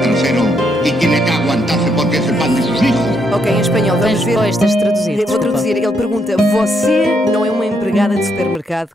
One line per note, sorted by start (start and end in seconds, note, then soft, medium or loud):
0.00 0.58 C3 medium
0.00 0.98 C4 medium
0.00 0.36 D#4 soft
0.00 0.12 G4 soft
0.00 0.58 D5 loud
0.12 1.02 A#4 medium
0.37 0.98 D#4 soft
0.58 0.80 D3 medium
0.58 1.03 C5 loud
0.80 1.03 C3 medium
1.02 2.80 A#2 medium
1.02 1.68 F3 soft
1.02 1.25 D4 soft
1.02 1.47 F4 soft
1.02 2.37 D5 loud
1.26 1.92 D4 soft
1.48 2.13 F4 soft
1.69 3.47 F3 medium
1.93 3.04 D4 soft
2.15 2.59 F4 soft
2.37 4.60 A#4 medium
2.60 3.26 F4 soft
2.81 4.37 A#2 medium
3.05 3.71 D4 soft
3.27 3.93 F4 medium
3.49 4.60 F3 medium
3.72 4.55 D4 medium
3.94 4.55 F4 soft
4.17 4.38 C3 medium
4.39 4.60 A#2 medium
4.61 6.36 G#3 medium
4.61 6.37 D#5 loud
4.84 5.49 G#4 soft
5.28 6.61 C4 medium
5.50 5.71 G#4 medium
5.72 5.93 G#4 medium
5.95 6.15 G#4 soft
6.16 6.83 G#4 soft
6.38 7.91 G#3 medium
6.38 7.72 D#5 loud
6.62 7.04 C4 soft
6.83 7.04 C5 loud
7.04 7.49 C4 medium
7.04 7.26 A#4 medium
7.27 8.15 G#4 loud
7.50 7.71 C4 soft
7.71 7.92 A#3 medium
7.92 8.15 G#3 medium
8.15 8.55 G2 medium
8.15 8.55 G4 medium
8.38 8.55 C4 soft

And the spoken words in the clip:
trasero y tiene que aguantarse porque es el pan de sus hijos. Ok, em espanhol, vamos Tens, ver. Pois, tens de traduzir. Vou desculpa. traduzir. Ele pergunta: Você não é uma empregada de supermercado